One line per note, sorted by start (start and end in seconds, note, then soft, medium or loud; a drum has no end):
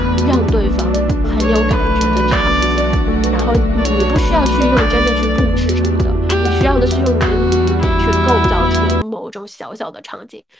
0.00 0.46 E2 medium
0.00 5.37 E3 medium
0.00 0.48 G3 medium
0.00 9.02 A3 medium
0.00 0.02 B3 loud
0.00 0.17 B3 medium
0.00 9.02 D4 medium
0.00 0.51 E4 medium
0.00 0.17 F#4 loud
0.00 0.32 G4 medium
0.00 0.29 B4 medium
0.00 0.51 B4 medium
0.00 0.50 E5 medium
0.00 0.51 F#5 loud
0.17 0.32 F#4 medium
0.17 closed hi-hat medium
0.32 0.47 G4 medium
0.32 closed hi-hat soft
0.47 5.35 B1 medium
0.47 0.62 D4 medium
0.47 kick loud
0.47 closed hi-hat soft
0.63 0.72 B3 medium
0.78 0.93 F#4 medium
0.78 closed hi-hat medium
0.93 1.03 D5 loud
0.93 closed hi-hat soft
1.08 1.23 D4 loud
1.08 kick loud
1.08 closed hi-hat soft
1.24 1.33 A3 loud
1.39 1.54 B4 medium
1.39 1.74 C#5 medium
1.39 closed hi-hat medium
1.55 1.70 A4 medium
1.55 closed hi-hat soft
1.70 1.84 A3 medium
1.70 2.34 B4 loud
1.70 kick loud
1.70 closed hi-hat soft
1.86 2.00 A3 medium
1.93 5.38 F#4 medium
2.01 2.16 D4 medium
2.01 closed hi-hat medium
2.16 2.31 F#4 medium
2.16 closed hi-hat soft
2.31 2.46 D4 medium
2.31 2.93 D5 loud
2.31 kick loud
2.31 clap medium
2.31 closed hi-hat soft
2.47 2.56 B3 medium
2.62 2.77 F#4 medium
2.62 closed hi-hat medium
2.77 2.87 D5 loud
2.77 closed hi-hat soft
2.92 3.07 D4 medium
2.92 kick loud
2.92 closed hi-hat soft
3.08 3.17 A3 loud
3.24 3.38 B4 medium
3.24 closed hi-hat medium
3.38 3.53 A4 medium
3.38 closed hi-hat soft
3.54 3.68 A3 medium
3.54 kick loud
3.54 closed hi-hat soft
3.69 3.84 A3 medium
3.78 3.86 D5 medium
3.84 3.99 D4 medium
3.84 4.08 C#5 medium
3.84 closed hi-hat medium
3.99 4.14 F#4 medium
3.99 closed hi-hat soft
4.08 4.18 C#5 medium
4.14 4.30 D4 medium
4.14 4.81 B4 loud
4.14 kick loud
4.14 closed hi-hat soft
4.30 4.39 B3 medium
4.45 4.60 F#4 medium
4.45 closed hi-hat medium
4.60 4.70 D5 loud
4.60 closed hi-hat soft
4.75 4.91 D4 medium
4.75 5.39 D5 loud
4.75 kick loud
4.75 clap medium
4.75 closed hi-hat soft
4.91 5.00 A3 loud
5.07 5.22 B4 medium
5.07 closed hi-hat medium
5.22 5.37 A4 medium
5.22 closed hi-hat soft
5.37 9.02 E2 loud
5.37 9.02 E3 medium
5.37 5.52 B3 medium
5.37 kick loud
5.37 closed hi-hat soft
5.53 5.68 B3 medium
5.69 5.83 F#4 medium
5.69 closed hi-hat medium
5.84 5.99 G4 medium
5.84 closed hi-hat soft
5.99 6.14 F#4 medium
5.99 kick medium
5.99 closed hi-hat soft
6.14 6.23 E4 medium
6.30 6.87 G4 loud
6.30 6.45 G4 medium
6.30 closed hi-hat medium
6.45 6.54 F#5 loud
6.45 closed hi-hat soft
6.60 9.02 G3 medium
6.60 6.75 F#4 loud
6.60 kick loud
6.60 closed hi-hat soft
6.76 6.85 B3 loud
6.91 7.06 E5 medium
6.91 closed hi-hat medium
7.06 7.21 B4 medium
7.06 closed hi-hat soft
7.21 7.36 B3 medium
7.21 7.79 F#4 loud
7.21 kick loud
7.21 clap medium
7.21 closed hi-hat soft
7.37 7.52 B3 medium
7.52 7.67 F#4 medium
7.52 closed hi-hat medium
7.67 7.83 G4 medium
7.67 closed hi-hat soft
7.82 9.02 E4 loud
7.82 7.98 F#4 medium
7.82 kick loud
7.82 closed hi-hat soft
7.98 8.07 E4 medium
8.13 8.28 G4 medium
8.13 closed hi-hat medium
8.29 8.38 F#5 loud
8.29 closed hi-hat soft
8.44 8.59 F#4 loud
8.44 kick loud
8.44 closed hi-hat soft
8.60 8.68 B3 loud
8.75 8.90 E5 medium
8.75 closed hi-hat medium
8.90 9.02 B4 medium
8.90 closed hi-hat soft